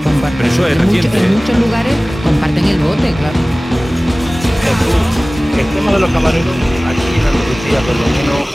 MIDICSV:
0, 0, Header, 1, 4, 480
1, 0, Start_track
1, 0, Tempo, 363196
1, 78, Time_signature, 4, 2, 24, 8
1, 11116, End_track
2, 0, Start_track
2, 0, Title_t, "Distorted electric guitar"
2, 0, Program_c, 0, 30
2, 79, Note_on_c, 0, 48, 92
2, 95, Note_on_c, 0, 55, 98
2, 104, Note_on_c, 0, 60, 109
2, 556, Note_off_c, 0, 48, 0
2, 564, Note_off_c, 0, 55, 0
2, 568, Note_off_c, 0, 60, 0
2, 571, Note_on_c, 0, 52, 90
2, 574, Note_on_c, 0, 59, 94
2, 589, Note_on_c, 0, 64, 102
2, 1044, Note_off_c, 0, 52, 0
2, 1045, Note_off_c, 0, 59, 0
2, 1053, Note_off_c, 0, 64, 0
2, 1062, Note_on_c, 0, 45, 96
2, 1079, Note_on_c, 0, 52, 97
2, 1097, Note_on_c, 0, 57, 98
2, 1525, Note_off_c, 0, 52, 0
2, 1530, Note_on_c, 0, 55, 96
2, 1531, Note_off_c, 0, 45, 0
2, 1533, Note_off_c, 0, 57, 0
2, 1539, Note_on_c, 0, 62, 96
2, 1551, Note_on_c, 0, 67, 94
2, 1764, Note_off_c, 0, 55, 0
2, 1769, Note_off_c, 0, 62, 0
2, 1775, Note_off_c, 0, 67, 0
2, 1784, Note_on_c, 0, 50, 81
2, 1788, Note_on_c, 0, 57, 80
2, 1804, Note_on_c, 0, 62, 87
2, 2006, Note_off_c, 0, 50, 0
2, 2011, Note_on_c, 0, 45, 91
2, 2014, Note_off_c, 0, 57, 0
2, 2022, Note_off_c, 0, 62, 0
2, 2029, Note_on_c, 0, 52, 106
2, 2034, Note_on_c, 0, 57, 109
2, 2250, Note_off_c, 0, 45, 0
2, 2261, Note_off_c, 0, 52, 0
2, 2265, Note_on_c, 0, 45, 83
2, 2272, Note_off_c, 0, 57, 0
2, 2277, Note_on_c, 0, 52, 95
2, 2288, Note_on_c, 0, 57, 94
2, 2486, Note_off_c, 0, 45, 0
2, 2495, Note_off_c, 0, 52, 0
2, 2502, Note_on_c, 0, 45, 112
2, 2506, Note_off_c, 0, 57, 0
2, 2510, Note_on_c, 0, 52, 106
2, 2522, Note_on_c, 0, 57, 118
2, 2737, Note_off_c, 0, 45, 0
2, 2745, Note_off_c, 0, 52, 0
2, 2753, Note_on_c, 0, 45, 97
2, 2759, Note_off_c, 0, 57, 0
2, 2761, Note_on_c, 0, 52, 80
2, 2775, Note_on_c, 0, 57, 101
2, 2957, Note_off_c, 0, 57, 0
2, 2964, Note_off_c, 0, 45, 0
2, 2968, Note_off_c, 0, 52, 0
2, 2970, Note_on_c, 0, 50, 105
2, 2973, Note_on_c, 0, 57, 102
2, 2993, Note_on_c, 0, 62, 100
2, 3195, Note_off_c, 0, 50, 0
2, 3205, Note_off_c, 0, 57, 0
2, 3207, Note_off_c, 0, 62, 0
2, 3211, Note_on_c, 0, 50, 90
2, 3221, Note_on_c, 0, 57, 98
2, 3223, Note_on_c, 0, 62, 91
2, 3444, Note_off_c, 0, 50, 0
2, 3455, Note_off_c, 0, 57, 0
2, 3459, Note_on_c, 0, 50, 108
2, 3462, Note_off_c, 0, 62, 0
2, 3471, Note_on_c, 0, 57, 103
2, 3478, Note_on_c, 0, 62, 110
2, 3674, Note_off_c, 0, 50, 0
2, 3686, Note_off_c, 0, 57, 0
2, 3690, Note_on_c, 0, 50, 79
2, 3701, Note_on_c, 0, 57, 79
2, 3702, Note_off_c, 0, 62, 0
2, 3718, Note_on_c, 0, 62, 82
2, 3919, Note_off_c, 0, 50, 0
2, 3921, Note_on_c, 0, 40, 97
2, 3925, Note_off_c, 0, 57, 0
2, 3934, Note_off_c, 0, 62, 0
2, 3945, Note_on_c, 0, 47, 101
2, 3953, Note_on_c, 0, 52, 113
2, 4151, Note_off_c, 0, 40, 0
2, 4154, Note_off_c, 0, 47, 0
2, 4167, Note_on_c, 0, 40, 87
2, 4169, Note_off_c, 0, 52, 0
2, 4170, Note_on_c, 0, 47, 83
2, 4185, Note_on_c, 0, 52, 83
2, 4395, Note_off_c, 0, 40, 0
2, 4410, Note_off_c, 0, 52, 0
2, 4411, Note_on_c, 0, 40, 98
2, 4412, Note_off_c, 0, 47, 0
2, 4426, Note_on_c, 0, 52, 121
2, 4428, Note_on_c, 0, 47, 119
2, 4640, Note_off_c, 0, 40, 0
2, 4650, Note_off_c, 0, 47, 0
2, 4652, Note_off_c, 0, 52, 0
2, 4656, Note_on_c, 0, 40, 86
2, 4666, Note_on_c, 0, 47, 98
2, 4668, Note_on_c, 0, 52, 91
2, 4881, Note_off_c, 0, 40, 0
2, 4885, Note_off_c, 0, 47, 0
2, 4896, Note_on_c, 0, 40, 107
2, 4900, Note_on_c, 0, 47, 106
2, 4903, Note_off_c, 0, 52, 0
2, 4919, Note_on_c, 0, 52, 106
2, 5125, Note_off_c, 0, 40, 0
2, 5141, Note_off_c, 0, 47, 0
2, 5141, Note_on_c, 0, 40, 91
2, 5151, Note_off_c, 0, 52, 0
2, 5156, Note_on_c, 0, 47, 92
2, 5167, Note_on_c, 0, 52, 93
2, 5364, Note_off_c, 0, 40, 0
2, 5368, Note_off_c, 0, 47, 0
2, 5380, Note_on_c, 0, 40, 110
2, 5381, Note_off_c, 0, 52, 0
2, 5384, Note_on_c, 0, 47, 100
2, 5397, Note_on_c, 0, 52, 110
2, 5619, Note_off_c, 0, 40, 0
2, 5630, Note_off_c, 0, 47, 0
2, 5635, Note_on_c, 0, 40, 90
2, 5643, Note_off_c, 0, 52, 0
2, 5646, Note_on_c, 0, 47, 84
2, 5659, Note_on_c, 0, 52, 90
2, 5851, Note_off_c, 0, 40, 0
2, 5856, Note_off_c, 0, 47, 0
2, 5863, Note_off_c, 0, 52, 0
2, 5870, Note_on_c, 0, 45, 97
2, 5877, Note_on_c, 0, 52, 113
2, 5885, Note_on_c, 0, 57, 108
2, 6101, Note_off_c, 0, 45, 0
2, 6111, Note_off_c, 0, 52, 0
2, 6117, Note_on_c, 0, 45, 94
2, 6120, Note_off_c, 0, 57, 0
2, 6127, Note_on_c, 0, 52, 94
2, 6136, Note_on_c, 0, 57, 87
2, 6332, Note_off_c, 0, 45, 0
2, 6341, Note_off_c, 0, 52, 0
2, 6347, Note_off_c, 0, 57, 0
2, 6348, Note_on_c, 0, 45, 108
2, 6357, Note_on_c, 0, 52, 116
2, 6363, Note_on_c, 0, 57, 127
2, 6571, Note_off_c, 0, 45, 0
2, 6583, Note_off_c, 0, 52, 0
2, 6587, Note_on_c, 0, 45, 82
2, 6593, Note_off_c, 0, 57, 0
2, 6599, Note_on_c, 0, 52, 96
2, 6609, Note_on_c, 0, 57, 108
2, 6805, Note_off_c, 0, 45, 0
2, 6811, Note_off_c, 0, 52, 0
2, 6816, Note_off_c, 0, 57, 0
2, 6830, Note_on_c, 0, 50, 102
2, 6840, Note_on_c, 0, 57, 106
2, 6853, Note_on_c, 0, 62, 104
2, 7070, Note_off_c, 0, 50, 0
2, 7079, Note_off_c, 0, 57, 0
2, 7086, Note_on_c, 0, 50, 84
2, 7088, Note_off_c, 0, 62, 0
2, 7095, Note_on_c, 0, 57, 107
2, 7104, Note_on_c, 0, 62, 109
2, 7303, Note_off_c, 0, 50, 0
2, 7303, Note_off_c, 0, 57, 0
2, 7315, Note_off_c, 0, 62, 0
2, 7319, Note_on_c, 0, 50, 104
2, 7319, Note_on_c, 0, 57, 106
2, 7331, Note_on_c, 0, 62, 111
2, 7533, Note_off_c, 0, 50, 0
2, 7541, Note_off_c, 0, 57, 0
2, 7549, Note_on_c, 0, 50, 88
2, 7554, Note_off_c, 0, 62, 0
2, 7557, Note_on_c, 0, 57, 86
2, 7570, Note_on_c, 0, 62, 91
2, 7764, Note_off_c, 0, 50, 0
2, 7768, Note_off_c, 0, 57, 0
2, 7775, Note_off_c, 0, 62, 0
2, 7794, Note_on_c, 0, 40, 114
2, 7808, Note_on_c, 0, 47, 104
2, 7816, Note_on_c, 0, 52, 125
2, 8017, Note_off_c, 0, 40, 0
2, 8032, Note_off_c, 0, 47, 0
2, 8033, Note_on_c, 0, 40, 96
2, 8044, Note_off_c, 0, 52, 0
2, 8048, Note_on_c, 0, 47, 104
2, 8060, Note_on_c, 0, 52, 103
2, 8253, Note_off_c, 0, 40, 0
2, 8268, Note_off_c, 0, 47, 0
2, 8269, Note_on_c, 0, 40, 105
2, 8277, Note_off_c, 0, 52, 0
2, 8284, Note_on_c, 0, 47, 114
2, 8293, Note_on_c, 0, 52, 116
2, 8482, Note_off_c, 0, 40, 0
2, 8492, Note_off_c, 0, 47, 0
2, 8497, Note_on_c, 0, 40, 86
2, 8503, Note_off_c, 0, 52, 0
2, 8508, Note_on_c, 0, 47, 91
2, 8519, Note_on_c, 0, 52, 104
2, 8710, Note_off_c, 0, 40, 0
2, 8723, Note_off_c, 0, 47, 0
2, 8726, Note_on_c, 0, 40, 106
2, 8734, Note_off_c, 0, 52, 0
2, 8738, Note_on_c, 0, 47, 108
2, 8750, Note_on_c, 0, 52, 118
2, 8945, Note_off_c, 0, 40, 0
2, 8950, Note_off_c, 0, 47, 0
2, 8957, Note_off_c, 0, 52, 0
2, 8961, Note_on_c, 0, 40, 85
2, 8966, Note_on_c, 0, 47, 88
2, 8973, Note_on_c, 0, 52, 97
2, 9194, Note_off_c, 0, 40, 0
2, 9209, Note_off_c, 0, 47, 0
2, 9209, Note_on_c, 0, 40, 108
2, 9222, Note_off_c, 0, 52, 0
2, 9225, Note_on_c, 0, 47, 104
2, 9238, Note_on_c, 0, 52, 106
2, 9437, Note_off_c, 0, 40, 0
2, 9449, Note_off_c, 0, 47, 0
2, 9449, Note_off_c, 0, 52, 0
2, 9453, Note_on_c, 0, 40, 74
2, 9465, Note_on_c, 0, 47, 78
2, 9465, Note_on_c, 0, 52, 92
2, 9673, Note_off_c, 0, 40, 0
2, 9678, Note_off_c, 0, 47, 0
2, 9679, Note_off_c, 0, 52, 0
2, 9684, Note_on_c, 0, 45, 103
2, 9692, Note_on_c, 0, 52, 107
2, 9701, Note_on_c, 0, 57, 108
2, 9915, Note_off_c, 0, 45, 0
2, 9918, Note_off_c, 0, 52, 0
2, 9929, Note_off_c, 0, 57, 0
2, 9931, Note_on_c, 0, 45, 84
2, 9934, Note_on_c, 0, 52, 89
2, 9945, Note_on_c, 0, 57, 92
2, 10150, Note_off_c, 0, 45, 0
2, 10155, Note_off_c, 0, 52, 0
2, 10165, Note_on_c, 0, 45, 105
2, 10166, Note_off_c, 0, 57, 0
2, 10171, Note_on_c, 0, 52, 109
2, 10182, Note_on_c, 0, 57, 106
2, 10388, Note_off_c, 0, 45, 0
2, 10389, Note_off_c, 0, 52, 0
2, 10404, Note_on_c, 0, 45, 83
2, 10405, Note_on_c, 0, 52, 89
2, 10406, Note_off_c, 0, 57, 0
2, 10422, Note_on_c, 0, 57, 91
2, 10627, Note_off_c, 0, 45, 0
2, 10628, Note_off_c, 0, 52, 0
2, 10636, Note_off_c, 0, 57, 0
2, 10638, Note_on_c, 0, 50, 96
2, 10653, Note_on_c, 0, 57, 98
2, 10666, Note_on_c, 0, 62, 107
2, 10850, Note_off_c, 0, 50, 0
2, 10866, Note_on_c, 0, 50, 97
2, 10870, Note_off_c, 0, 57, 0
2, 10875, Note_off_c, 0, 62, 0
2, 10886, Note_on_c, 0, 57, 102
2, 10891, Note_on_c, 0, 62, 105
2, 11095, Note_off_c, 0, 50, 0
2, 11098, Note_off_c, 0, 57, 0
2, 11108, Note_off_c, 0, 62, 0
2, 11116, End_track
3, 0, Start_track
3, 0, Title_t, "Picked electric bass"
3, 0, Program_c, 1, 34
3, 93, Note_on_c, 1, 36, 82
3, 537, Note_off_c, 1, 36, 0
3, 576, Note_on_c, 1, 40, 88
3, 1020, Note_off_c, 1, 40, 0
3, 1057, Note_on_c, 1, 33, 87
3, 1502, Note_off_c, 1, 33, 0
3, 1532, Note_on_c, 1, 43, 92
3, 1756, Note_off_c, 1, 43, 0
3, 1764, Note_on_c, 1, 38, 80
3, 1992, Note_off_c, 1, 38, 0
3, 2028, Note_on_c, 1, 33, 87
3, 2170, Note_off_c, 1, 33, 0
3, 2240, Note_on_c, 1, 33, 95
3, 2391, Note_off_c, 1, 33, 0
3, 2510, Note_on_c, 1, 33, 92
3, 2652, Note_off_c, 1, 33, 0
3, 2741, Note_on_c, 1, 37, 91
3, 2886, Note_off_c, 1, 37, 0
3, 2994, Note_on_c, 1, 38, 84
3, 3135, Note_off_c, 1, 38, 0
3, 3215, Note_on_c, 1, 38, 89
3, 3362, Note_off_c, 1, 38, 0
3, 3476, Note_on_c, 1, 38, 88
3, 3616, Note_off_c, 1, 38, 0
3, 3700, Note_on_c, 1, 39, 85
3, 3845, Note_off_c, 1, 39, 0
3, 3947, Note_on_c, 1, 28, 88
3, 4090, Note_off_c, 1, 28, 0
3, 4174, Note_on_c, 1, 28, 102
3, 4321, Note_off_c, 1, 28, 0
3, 4429, Note_on_c, 1, 28, 88
3, 4717, Note_off_c, 1, 28, 0
3, 4906, Note_on_c, 1, 28, 95
3, 5049, Note_off_c, 1, 28, 0
3, 5138, Note_on_c, 1, 28, 91
3, 5283, Note_off_c, 1, 28, 0
3, 5392, Note_on_c, 1, 28, 93
3, 5533, Note_off_c, 1, 28, 0
3, 5617, Note_on_c, 1, 40, 82
3, 5762, Note_off_c, 1, 40, 0
3, 5870, Note_on_c, 1, 33, 100
3, 6011, Note_off_c, 1, 33, 0
3, 6115, Note_on_c, 1, 33, 99
3, 6254, Note_off_c, 1, 33, 0
3, 6349, Note_on_c, 1, 33, 96
3, 6490, Note_off_c, 1, 33, 0
3, 6584, Note_on_c, 1, 40, 99
3, 6726, Note_off_c, 1, 40, 0
3, 6824, Note_on_c, 1, 38, 87
3, 6965, Note_off_c, 1, 38, 0
3, 7070, Note_on_c, 1, 38, 88
3, 7209, Note_off_c, 1, 38, 0
3, 7301, Note_on_c, 1, 38, 90
3, 7444, Note_off_c, 1, 38, 0
3, 7546, Note_on_c, 1, 38, 90
3, 7686, Note_off_c, 1, 38, 0
3, 7784, Note_on_c, 1, 28, 85
3, 7925, Note_off_c, 1, 28, 0
3, 8014, Note_on_c, 1, 28, 98
3, 8157, Note_off_c, 1, 28, 0
3, 8263, Note_on_c, 1, 28, 97
3, 8549, Note_off_c, 1, 28, 0
3, 8746, Note_on_c, 1, 28, 91
3, 8885, Note_off_c, 1, 28, 0
3, 8971, Note_on_c, 1, 28, 99
3, 9115, Note_off_c, 1, 28, 0
3, 9219, Note_on_c, 1, 28, 97
3, 9360, Note_off_c, 1, 28, 0
3, 9447, Note_on_c, 1, 32, 89
3, 9591, Note_off_c, 1, 32, 0
3, 9701, Note_on_c, 1, 33, 86
3, 9841, Note_off_c, 1, 33, 0
3, 9935, Note_on_c, 1, 33, 94
3, 10077, Note_off_c, 1, 33, 0
3, 10181, Note_on_c, 1, 33, 102
3, 10321, Note_off_c, 1, 33, 0
3, 10399, Note_on_c, 1, 37, 94
3, 10545, Note_off_c, 1, 37, 0
3, 10653, Note_on_c, 1, 38, 93
3, 10795, Note_off_c, 1, 38, 0
3, 10874, Note_on_c, 1, 38, 88
3, 11021, Note_off_c, 1, 38, 0
3, 11116, End_track
4, 0, Start_track
4, 0, Title_t, "Drums"
4, 80, Note_on_c, 9, 46, 51
4, 82, Note_on_c, 9, 38, 119
4, 94, Note_on_c, 9, 36, 102
4, 213, Note_off_c, 9, 46, 0
4, 214, Note_off_c, 9, 38, 0
4, 226, Note_off_c, 9, 36, 0
4, 569, Note_on_c, 9, 46, 55
4, 571, Note_on_c, 9, 38, 104
4, 585, Note_on_c, 9, 54, 93
4, 702, Note_off_c, 9, 46, 0
4, 703, Note_off_c, 9, 38, 0
4, 718, Note_off_c, 9, 54, 0
4, 1044, Note_on_c, 9, 46, 61
4, 1045, Note_on_c, 9, 38, 124
4, 1061, Note_on_c, 9, 36, 107
4, 1176, Note_off_c, 9, 46, 0
4, 1177, Note_off_c, 9, 38, 0
4, 1193, Note_off_c, 9, 36, 0
4, 1541, Note_on_c, 9, 46, 64
4, 1542, Note_on_c, 9, 38, 110
4, 1576, Note_on_c, 9, 54, 107
4, 1673, Note_off_c, 9, 46, 0
4, 1674, Note_off_c, 9, 38, 0
4, 1708, Note_off_c, 9, 54, 0
4, 1781, Note_on_c, 9, 38, 58
4, 1913, Note_off_c, 9, 38, 0
4, 2032, Note_on_c, 9, 36, 115
4, 2033, Note_on_c, 9, 49, 112
4, 2034, Note_on_c, 9, 38, 107
4, 2165, Note_off_c, 9, 36, 0
4, 2165, Note_off_c, 9, 49, 0
4, 2166, Note_off_c, 9, 38, 0
4, 2504, Note_on_c, 9, 46, 61
4, 2505, Note_on_c, 9, 38, 112
4, 2511, Note_on_c, 9, 36, 116
4, 2519, Note_on_c, 9, 54, 104
4, 2636, Note_off_c, 9, 46, 0
4, 2638, Note_off_c, 9, 38, 0
4, 2643, Note_off_c, 9, 36, 0
4, 2652, Note_off_c, 9, 54, 0
4, 2986, Note_on_c, 9, 46, 66
4, 2987, Note_on_c, 9, 38, 120
4, 2992, Note_on_c, 9, 36, 121
4, 3118, Note_off_c, 9, 46, 0
4, 3119, Note_off_c, 9, 38, 0
4, 3124, Note_off_c, 9, 36, 0
4, 3473, Note_on_c, 9, 46, 66
4, 3474, Note_on_c, 9, 36, 118
4, 3474, Note_on_c, 9, 38, 110
4, 3494, Note_on_c, 9, 54, 97
4, 3605, Note_off_c, 9, 46, 0
4, 3606, Note_off_c, 9, 36, 0
4, 3606, Note_off_c, 9, 38, 0
4, 3626, Note_off_c, 9, 54, 0
4, 3943, Note_on_c, 9, 46, 65
4, 3944, Note_on_c, 9, 38, 123
4, 3950, Note_on_c, 9, 36, 119
4, 4075, Note_off_c, 9, 46, 0
4, 4077, Note_off_c, 9, 38, 0
4, 4083, Note_off_c, 9, 36, 0
4, 4420, Note_on_c, 9, 46, 59
4, 4421, Note_on_c, 9, 38, 111
4, 4426, Note_on_c, 9, 54, 92
4, 4430, Note_on_c, 9, 36, 115
4, 4552, Note_off_c, 9, 46, 0
4, 4553, Note_off_c, 9, 38, 0
4, 4558, Note_off_c, 9, 54, 0
4, 4562, Note_off_c, 9, 36, 0
4, 4904, Note_on_c, 9, 46, 70
4, 4906, Note_on_c, 9, 38, 127
4, 4913, Note_on_c, 9, 36, 118
4, 5037, Note_off_c, 9, 46, 0
4, 5038, Note_off_c, 9, 38, 0
4, 5045, Note_off_c, 9, 36, 0
4, 5389, Note_on_c, 9, 46, 71
4, 5390, Note_on_c, 9, 38, 112
4, 5393, Note_on_c, 9, 36, 127
4, 5415, Note_on_c, 9, 54, 96
4, 5521, Note_off_c, 9, 46, 0
4, 5522, Note_off_c, 9, 38, 0
4, 5525, Note_off_c, 9, 36, 0
4, 5547, Note_off_c, 9, 54, 0
4, 5870, Note_on_c, 9, 36, 121
4, 5871, Note_on_c, 9, 49, 95
4, 5872, Note_on_c, 9, 38, 118
4, 6002, Note_off_c, 9, 36, 0
4, 6003, Note_off_c, 9, 49, 0
4, 6005, Note_off_c, 9, 38, 0
4, 6347, Note_on_c, 9, 46, 68
4, 6349, Note_on_c, 9, 36, 116
4, 6349, Note_on_c, 9, 38, 118
4, 6357, Note_on_c, 9, 54, 90
4, 6479, Note_off_c, 9, 46, 0
4, 6481, Note_off_c, 9, 38, 0
4, 6482, Note_off_c, 9, 36, 0
4, 6489, Note_off_c, 9, 54, 0
4, 6821, Note_on_c, 9, 46, 69
4, 6822, Note_on_c, 9, 38, 127
4, 6826, Note_on_c, 9, 36, 123
4, 6953, Note_off_c, 9, 46, 0
4, 6955, Note_off_c, 9, 38, 0
4, 6958, Note_off_c, 9, 36, 0
4, 7307, Note_on_c, 9, 36, 117
4, 7307, Note_on_c, 9, 46, 61
4, 7309, Note_on_c, 9, 38, 123
4, 7315, Note_on_c, 9, 54, 98
4, 7439, Note_off_c, 9, 36, 0
4, 7439, Note_off_c, 9, 46, 0
4, 7441, Note_off_c, 9, 38, 0
4, 7448, Note_off_c, 9, 54, 0
4, 7773, Note_on_c, 9, 46, 61
4, 7775, Note_on_c, 9, 38, 127
4, 7782, Note_on_c, 9, 36, 117
4, 7906, Note_off_c, 9, 46, 0
4, 7907, Note_off_c, 9, 38, 0
4, 7914, Note_off_c, 9, 36, 0
4, 8258, Note_on_c, 9, 46, 65
4, 8259, Note_on_c, 9, 38, 118
4, 8263, Note_on_c, 9, 36, 110
4, 8271, Note_on_c, 9, 54, 92
4, 8390, Note_off_c, 9, 46, 0
4, 8391, Note_off_c, 9, 38, 0
4, 8395, Note_off_c, 9, 36, 0
4, 8403, Note_off_c, 9, 54, 0
4, 8744, Note_on_c, 9, 36, 121
4, 8744, Note_on_c, 9, 46, 66
4, 8746, Note_on_c, 9, 38, 123
4, 8876, Note_off_c, 9, 36, 0
4, 8877, Note_off_c, 9, 46, 0
4, 8878, Note_off_c, 9, 38, 0
4, 9220, Note_on_c, 9, 46, 65
4, 9221, Note_on_c, 9, 38, 118
4, 9222, Note_on_c, 9, 36, 113
4, 9254, Note_on_c, 9, 54, 113
4, 9352, Note_off_c, 9, 46, 0
4, 9353, Note_off_c, 9, 38, 0
4, 9354, Note_off_c, 9, 36, 0
4, 9386, Note_off_c, 9, 54, 0
4, 9699, Note_on_c, 9, 36, 123
4, 9703, Note_on_c, 9, 49, 108
4, 9705, Note_on_c, 9, 38, 127
4, 9832, Note_off_c, 9, 36, 0
4, 9835, Note_off_c, 9, 49, 0
4, 9837, Note_off_c, 9, 38, 0
4, 10179, Note_on_c, 9, 36, 119
4, 10179, Note_on_c, 9, 54, 117
4, 10180, Note_on_c, 9, 46, 69
4, 10182, Note_on_c, 9, 38, 111
4, 10312, Note_off_c, 9, 36, 0
4, 10312, Note_off_c, 9, 54, 0
4, 10313, Note_off_c, 9, 46, 0
4, 10314, Note_off_c, 9, 38, 0
4, 10649, Note_on_c, 9, 46, 70
4, 10651, Note_on_c, 9, 38, 127
4, 10656, Note_on_c, 9, 36, 122
4, 10782, Note_off_c, 9, 46, 0
4, 10783, Note_off_c, 9, 38, 0
4, 10788, Note_off_c, 9, 36, 0
4, 11116, End_track
0, 0, End_of_file